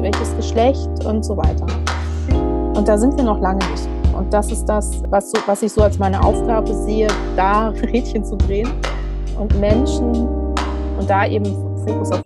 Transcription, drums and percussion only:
0.14 clap, closed hi-hat
0.57 closed hi-hat
1.00 closed hi-hat
1.44 kick, closed hi-hat
1.68 cross-stick
1.86 clap, closed hi-hat
2.30 kick, closed hi-hat
2.74 closed hi-hat
3.17 closed hi-hat
3.61 clap, closed hi-hat
4.04 kick, closed hi-hat
4.48 closed hi-hat
4.92 closed hi-hat
5.34 clap, closed hi-hat
5.79 kick, closed hi-hat
5.91 closed hi-hat
6.03 closed hi-hat
6.13 closed hi-hat
6.22 kick, closed hi-hat
6.66 closed hi-hat
7.10 clap, closed hi-hat
7.53 closed hi-hat
7.97 closed hi-hat
8.40 kick, closed hi-hat
8.64 cross-stick
8.83 clap, closed hi-hat
9.27 closed hi-hat
9.50 kick
9.70 kick, closed hi-hat
10.14 closed hi-hat
10.57 clap, closed hi-hat
11.01 closed hi-hat
11.44 closed hi-hat
11.88 closed hi-hat
12.12 cross-stick

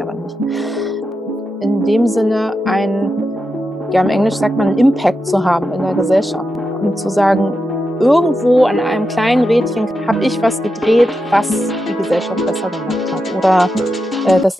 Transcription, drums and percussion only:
0.07 closed hi-hat, cabasa
0.16 snare, closed hi-hat
0.25 snare, closed hi-hat, cabasa
0.33 closed hi-hat
0.42 closed hi-hat, cabasa
0.51 closed hi-hat
0.59 snare, open hi-hat
0.68 cabasa
0.77 closed hi-hat, cabasa
0.94 closed hi-hat, cabasa
1.02 snare
1.11 closed hi-hat, cabasa
1.28 closed hi-hat, cabasa
1.38 cabasa
1.46 closed hi-hat, cabasa
1.63 closed hi-hat, cabasa
1.81 closed hi-hat, cabasa
1.90 closed hi-hat
1.97 closed hi-hat
2.07 cabasa
2.15 closed hi-hat, cabasa
2.32 closed hi-hat, cabasa
2.41 closed hi-hat
2.49 closed hi-hat, cabasa
2.59 closed hi-hat
2.67 closed hi-hat, cabasa
2.76 cabasa
2.84 closed hi-hat, cabasa
2.93 closed hi-hat
3.02 snare, closed hi-hat, cabasa
3.11 closed hi-hat
3.18 closed hi-hat, cabasa
3.28 closed hi-hat
3.36 snare, open hi-hat
3.46 cabasa
3.54 closed hi-hat, cabasa
3.71 closed hi-hat, cabasa
3.80 snare
3.89 closed hi-hat, cabasa
4.06 snare, closed hi-hat, cabasa
4.11 snare, closed hi-hat
4.15 snare, closed hi-hat, cabasa
4.19 snare, closed hi-hat
4.23 closed hi-hat, cabasa
4.32 snare, closed hi-hat
4.40 snare, closed hi-hat, cabasa
4.58 closed hi-hat, cabasa
4.66 snare, closed hi-hat
4.84 closed hi-hat, cabasa
4.93 closed hi-hat, cabasa
5.10 closed hi-hat, cabasa
5.19 closed hi-hat
5.27 closed hi-hat, cabasa
5.36 closed hi-hat
5.45 closed hi-hat, cabasa
5.54 cabasa
5.62 snare, closed hi-hat, cabasa
5.79 snare, closed hi-hat, cabasa
5.88 snare, closed hi-hat, cabasa
5.92 snare, closed hi-hat
5.97 closed hi-hat, cabasa
6.06 closed hi-hat
6.14 snare, open hi-hat
6.23 cabasa
6.31 closed hi-hat, cabasa
6.49 closed hi-hat, cabasa
6.57 snare
6.66 closed hi-hat, cabasa
6.83 closed hi-hat, cabasa
6.92 cabasa
7.01 closed hi-hat, cabasa
7.18 closed hi-hat, cabasa
7.35 closed hi-hat, cabasa
7.44 closed hi-hat
7.53 closed hi-hat
7.62 cabasa
7.69 closed hi-hat, cabasa
7.87 closed hi-hat, cabasa
7.97 closed hi-hat
8.04 closed hi-hat, cabasa
8.13 closed hi-hat
8.21 closed hi-hat, cabasa
8.31 cabasa
8.39 closed hi-hat, cabasa
8.48 closed hi-hat
8.56 snare, closed hi-hat, cabasa
8.66 closed hi-hat
8.74 closed hi-hat, cabasa
8.83 closed hi-hat
8.91 snare, open hi-hat
9.00 cabasa
9.08 closed hi-hat, cabasa
9.26 closed hi-hat, cabasa
9.35 snare
9.43 closed hi-hat, cabasa
9.60 closed hi-hat, cabasa
9.70 cabasa
9.78 closed hi-hat, cabasa
9.95 closed hi-hat, cabasa
10.13 closed hi-hat, cabasa
10.22 closed hi-hat
10.30 closed hi-hat
10.39 cabasa
10.48 closed hi-hat, cabasa
10.64 closed hi-hat, cabasa
10.73 closed hi-hat
10.82 snare, closed hi-hat, cabasa
10.91 closed hi-hat
10.99 snare, closed hi-hat, cabasa
11.08 snare, closed hi-hat, cabasa
11.17 closed hi-hat, cabasa
11.25 snare, closed hi-hat
11.33 snare, closed hi-hat, cabasa
11.43 closed hi-hat
11.51 closed hi-hat, cabasa
11.61 closed hi-hat
11.69 snare, open hi-hat
11.78 cabasa
11.86 closed hi-hat, cabasa
12.03 closed hi-hat, cabasa
12.12 snare
12.21 closed hi-hat, cabasa
12.38 closed hi-hat, cabasa
12.47 cabasa
12.55 closed hi-hat, cabasa
12.73 closed hi-hat, cabasa
12.90 closed hi-hat, cabasa
12.99 closed hi-hat
13.08 closed hi-hat
13.17 cabasa
13.25 closed hi-hat, cabasa
13.42 closed hi-hat, cabasa
13.51 closed hi-hat
13.60 closed hi-hat, cabasa
13.68 closed hi-hat
13.77 closed hi-hat, cabasa
13.86 cabasa
13.93 closed hi-hat, cabasa
14.03 closed hi-hat
14.11 snare, closed hi-hat, cabasa
14.21 closed hi-hat
14.29 closed hi-hat, cabasa
14.37 closed hi-hat

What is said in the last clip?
aber nicht. In dem Sinne ein, ja, im Englisch sagt man, einen Impact zu haben in der Gesellschaft und zu sagen, irgendwo an einem kleinen Rädchen habe ich was gedreht, was die Gesellschaft besser gemacht hat oder äh, das